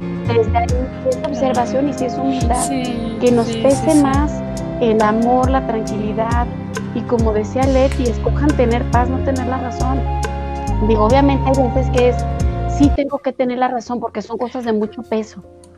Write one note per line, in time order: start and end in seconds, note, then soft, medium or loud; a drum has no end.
0.00 0.26 A#2 medium
0.00 0.66 A#2 medium
0.00 0.27 F3 medium
0.00 0.66 F3 soft
0.00 0.67 F3 soft
0.00 0.27 A#3 medium
0.00 0.67 A#3 medium
0.00 0.25 C#4 medium
0.00 0.28 C#4 soft
0.00 0.67 C#4 soft
0.00 0.24 F4 medium
0.00 0.72 F4 soft
0.00 0.66 A#4 soft
0.00 0.67 A#4 medium
0.00 0.67 C#5 medium
0.25 0.69 A#3 soft
0.25 0.69 C#4 soft
0.25 0.69 F4 medium
0.25 mid tom medium
0.48 floor tom medium
0.68 1.12 F2 medium
0.68 3.67 F2 medium
0.68 1.12 C3 medium
0.68 1.13 D#3 medium
0.68 3.69 D#3 medium
0.68 1.12 G#3 medium
0.68 3.68 G#3 medium
0.68 1.11 C4 medium
0.68 7.60 C4 medium
0.68 1.10 F4 medium
0.68 3.69 F4 medium
0.68 7.60 C5 medium
0.68 2.02 D#5 medium
0.68 kick medium
0.68 closed hi-hat medium
1.11 1.54 D#3 soft
1.11 1.54 G#3 soft
1.11 1.98 G#3 soft
1.11 1.55 C4 soft
1.11 1.55 F4 soft
1.11 closed hi-hat medium
1.54 2.41 F2 medium
1.54 2.41 C3 medium
1.54 2.39 D#3 medium
1.54 2.40 G#3 medium
1.54 2.42 C4 medium
1.54 3.25 C4 soft
1.54 2.42 F4 medium
1.54 closed hi-hat medium
1.98 2.84 G#3 soft
1.98 3.29 F5 loud
1.98 closed hi-hat medium
2.40 2.84 D#3 soft
2.40 2.85 G#3 soft
2.40 2.84 C4 soft
2.40 3.68 D#4 soft
2.40 2.82 F4 soft
2.40 kick medium
2.40 closed hi-hat medium
2.83 3.27 D#3 soft
2.83 3.27 G#3 soft
2.83 3.69 G#3 soft
2.83 3.28 C4 soft
2.83 3.27 F4 soft
2.83 closed hi-hat soft
3.27 3.71 F2 medium
3.27 3.71 C3 medium
3.27 3.70 C3 soft
3.27 3.71 D#3 medium
3.27 3.71 G#3 medium
3.27 3.71 C4 medium
3.27 3.69 F4 medium
3.27 closed hi-hat medium
3.70 7.16 C2 medium
3.70 7.59 E3 medium
3.70 7.59 G3 medium
3.70 4.13 C4 soft
3.70 4.13 E4 soft
3.70 4.14 G4 soft
3.70 7.59 G4 medium
3.70 4.18 G5 loud
3.70 closed hi-hat soft
4.13 4.57 C3 soft
4.13 4.57 G3 soft
4.13 4.57 C4 medium
4.13 4.56 E4 medium
4.13 4.54 G4 medium
4.13 6.77 E5 loud
4.13 kick medium
4.13 closed hi-hat medium
4.55 6.28 E3 soft
4.55 4.99 C4 soft
4.55 4.99 E4 soft
4.55 4.99 G4 soft
4.55 closed hi-hat medium
4.99 5.87 C3 medium
4.99 5.88 C3 soft
4.99 5.84 G3 medium
4.99 5.86 C4 medium
4.99 5.87 E4 medium
4.99 5.87 G4 medium
4.99 cross-stick medium
4.99 closed hi-hat medium
5.22 closed hi-hat soft
5.43 7.16 G3 soft
5.43 kick medium
5.43 closed hi-hat medium
5.86 6.75 C3 soft
5.86 6.30 G3 soft
5.86 6.31 C4 soft
5.86 6.30 E4 soft
5.86 6.29 G4 soft
5.86 closed hi-hat medium
6.30 7.19 G2 soft
6.30 6.74 C4 soft
6.30 6.74 E4 soft
6.30 6.74 G4 soft
6.30 kick medium
6.30 closed hi-hat medium
6.74 7.19 C3 medium
6.74 7.61 C3 soft
6.74 7.19 G3 medium
6.74 7.19 C4 medium
6.74 7.18 E4 medium
6.74 7.17 G4 medium
6.74 cross-stick medium
6.74 closed hi-hat medium
7.18 7.62 G2 medium
7.18 7.62 C4 soft
7.18 7.63 E4 soft
7.18 7.62 G4 soft
7.18 kick medium
7.18 closed hi-hat soft
7.62 8.24 C#2 medium
7.62 8.49 C#3 medium
7.62 12.96 C#3 medium
7.62 11.07 C#3 medium
7.62 8.48 F3 medium
7.62 8.49 G#3 medium
7.62 8.50 C#4 medium
7.62 11.07 F4 soft
7.62 8.51 F4 medium
7.62 11.06 G#4 medium
7.62 12.96 F5 medium
7.62 kick medium
7.62 closed hi-hat medium
7.62 crash medium
8.06 9.77 G#3 soft
8.06 closed hi-hat medium
8.27 8.89 C#2 medium
8.27 cross-stick soft
8.49 8.93 F3 medium
8.49 8.93 G#3 medium
8.49 10.20 C#4 soft
8.49 8.92 C#4 medium
8.49 8.91 F4 medium
8.49 cross-stick medium
8.49 closed hi-hat medium
8.71 closed hi-hat soft
8.92 9.77 F2 medium
8.92 9.36 G#3 soft
8.92 9.37 C#4 soft
8.92 9.37 F4 soft
8.92 10.64 F4 soft
8.92 9.35 D#5 medium
8.92 kick medium
8.92 closed hi-hat medium
9.36 9.80 F3 medium
9.36 9.81 G#3 soft
9.36 9.80 C#4 medium
9.36 9.79 F4 medium
9.36 11.07 G#4 soft
9.36 10.00 F5 medium
9.36 closed hi-hat medium
9.80 10.63 C#2 medium
9.80 10.23 G#3 soft
9.80 10.24 C#4 soft
9.80 10.24 F4 soft
9.80 closed hi-hat medium
10.06 10.74 G#5 medium
10.23 11.09 F3 medium
10.23 11.10 G#3 soft
10.23 11.08 C#4 soft
10.23 11.11 C#4 soft
10.23 11.11 F4 medium
10.23 cross-stick medium
10.23 closed hi-hat medium
10.67 11.08 G#1 medium
10.67 11.10 G#3 soft
10.67 closed hi-hat soft
10.72 11.61 A#5 loud
11.10 11.71 C#2 medium
11.10 11.97 C#3 medium
11.10 12.96 C#3 medium
11.10 11.94 F3 medium
11.10 11.96 A#3 soft
11.10 11.97 C4 medium
11.10 11.97 F4 medium
11.10 12.96 A#4 medium
11.10 12.96 C5 medium
11.10 kick medium
11.10 closed hi-hat medium
11.54 12.96 A#3 soft
11.54 closed hi-hat medium
11.59 12.02 G5 loud
11.75 12.36 C#2 medium
11.75 cross-stick soft
11.96 12.39 F3 medium
11.96 12.40 A#3 medium
11.96 12.40 C4 medium
11.96 12.96 C#4 soft
11.96 12.38 F4 medium
11.96 cross-stick medium
11.96 closed hi-hat medium
12.01 12.42 F5 medium
12.19 closed hi-hat soft
12.39 12.96 A#1 medium
12.39 12.82 A#3 soft
12.39 12.83 C4 soft
12.39 12.83 F4 soft
12.39 12.96 F4 soft
12.39 12.96 F5 medium
12.39 kick medium
12.39 closed hi-hat medium
12.82 12.96 F3 medium
12.82 12.96 A#3 medium
12.82 12.96 C4 medium
12.82 12.96 F4 medium
12.82 12.96 A#4 soft
12.82 kick medium
12.82 closed hi-hat medium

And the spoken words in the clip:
desde ahí, si es observación y si es humildad, que nos pese más el amor, la tranquilidad, y como decía Leti, escojan tener paz, no tener la razón. Digo, obviamente hay veces que es, sí tengo que tener la razón porque son cosas de mucho peso.